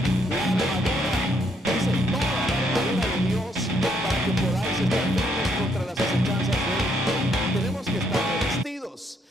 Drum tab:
HH |oooooooo|oooooooo|oooooooo|oooooooo|
SD |--o---o-|--o---o-|--o---o-|--o---o-|
BD |o--oo---|oo-o---o|o--oo---|oo-o---o|